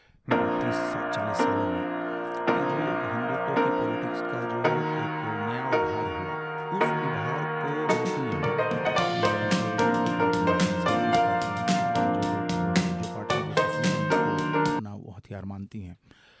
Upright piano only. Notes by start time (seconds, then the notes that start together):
0.31 A#1 A#2 C4 D4 A#4
1.39 C4 D4 A#4
2.47 A#1 A#2 C4 D4 A#4
3.56 C4 D4 A#4
4.64 D#2 D#3 D#4 F#4 A#4
5.72 D#4 F#4 A#4
6.81 D#2 D#3 D#4 F#4 A#4
7.89 D#4 F#4 A4
8.43 A#4 D5
8.58 C5 D#5
8.85 D#5 F#5
8.96 F4 D5
9.23 D#4 C5
9.78 A#3 C4 D4 A#4
10.20 D4 A#4
10.47 D#4 C5
10.86 A#3 C4 D4 F4 D5
11.13 A#4 F5
11.95 A#3 C4 D4
13.30 F#4 D5
13.57 D#4 C5
14.10 F#3 A#3 D4 D#4 A#4
14.53 D4 A#4